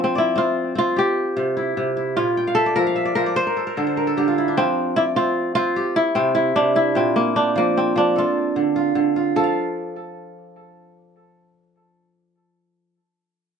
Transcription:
0.00 1.01 F3 medium
0.00 1.84 C4 medium
0.00 1.07 F4 medium
0.15 0.44 E4 medium
0.15 1.26 D5 medium
0.36 0.75 C4 medium
0.36 0.78 F4 medium
0.75 2.55 C4 medium
0.75 2.16 F4 loud
0.96 2.38 G4 medium
0.96 2.40 G4 medium
1.37 1.76 C3 medium
1.57 1.96 E4 medium
1.77 2.22 C3 medium
1.97 2.53 E4 medium
2.17 3.42 A#2 medium
2.17 3.68 F4 medium
2.37 3.30 G5 medium
2.47 2.83 F5 medium
2.55 2.82 A4 medium
2.55 2.76 E5 medium
2.66 3.05 D5 medium
2.76 3.15 F3 medium
2.76 3.15 A#4 medium
2.76 2.95 E5 medium
2.87 3.87 F5 medium
2.96 3.22 E5 medium
3.05 3.26 D5 medium
3.15 3.42 F3 medium
3.15 4.43 A#4 medium
3.15 3.36 C5 medium
3.26 4.37 D5 medium
3.36 4.55 C5 loud
3.36 3.86 C5 medium
3.47 3.66 A#4 medium
3.57 3.77 A4 medium
3.67 3.97 A#4 medium
3.77 4.16 D3 medium
3.77 4.03 A4 medium
3.87 5.06 C5 medium
3.97 5.24 A#4 medium
4.07 5.39 A4 medium
4.17 4.61 D3 medium
4.17 5.58 G4 medium
4.28 5.79 F4 medium
4.38 4.64 E4 medium
4.48 6.16 D4 medium
4.57 5.81 F3 medium
4.57 6.15 C4 loud
4.96 5.02 E4 medium
4.96 6.08 D5 medium
5.16 5.56 C4 medium
5.16 5.55 F4 loud
5.55 7.37 C4 medium
5.55 6.02 F4 loud
5.76 7.17 G4 medium
5.96 6.34 E4 loud
6.15 6.55 C3 medium
6.15 6.96 C4 medium
6.35 6.76 E4 loud
6.35 6.75 E4 medium
6.56 7.01 C3 medium
6.56 7.36 D4 medium
6.75 7.62 E4 medium
6.75 8.24 E4 medium
6.95 8.21 A#2 medium
6.95 7.77 C4 medium
7.16 7.57 A#3 medium
7.36 7.97 D4 medium
7.36 8.29 G5 medium
7.56 7.95 F3 medium
7.56 9.42 A#3 medium
7.77 9.57 C4 medium
7.96 8.21 F3 medium
7.96 9.65 D4 medium
8.16 9.70 F4 medium
8.16 9.48 A4 medium
8.56 8.94 D3 medium
8.76 9.16 F4 medium
8.95 9.40 D3 medium
9.16 9.39 F4 medium
9.36 12.98 F3 medium
9.36 13.02 F4 medium
9.36 12.94 A4 medium
9.44 13.06 F5 medium

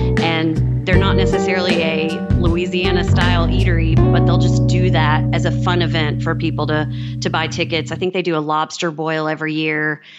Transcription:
0.00 0.12 B1 medium
0.00 0.88 B2 medium
0.00 0.89 A3 medium
0.00 0.90 D4 medium
0.00 0.38 A4 medium
0.00 0.92 C#5 medium
0.17 finger snap medium
0.17 snare loud
0.17 closed hi-hat medium
0.56 0.76 B1 medium
0.56 shaker medium
0.91 1.26 F#1 loud
0.91 3.92 F#3 medium
0.91 3.94 G3 medium
0.91 3.93 E4 medium
0.91 1.28 A#4 medium
0.91 kick loud
0.91 closed hi-hat medium
0.96 1.03 A4 soft
0.96 3.95 D5 medium
1.03 3.98 A#4 medium
1.32 2.09 G4 medium
1.32 closed hi-hat soft
1.32 shaker medium
1.69 finger snap loud
1.69 snare loud
1.69 closed hi-hat medium
2.09 2.42 F#4 medium
2.09 shaker medium
2.30 2.43 E1 medium
2.30 kick medium
2.46 kick medium
2.46 closed hi-hat medium
2.84 3.04 F#1 medium
2.84 3.05 G4 medium
2.84 shaker soft
3.07 3.20 F#1 loud
3.21 3.60 G1 medium
3.21 finger snap medium
3.21 snare loud
3.21 closed hi-hat medium
3.60 3.92 A#1 medium
3.60 shaker soft
3.92 7.39 B2 medium
3.97 7.45 B1 medium
3.97 7.44 A3 medium
3.97 6.21 F#4 medium
3.97 kick loud
4.01 7.48 D4 medium
4.06 7.53 C#5 medium

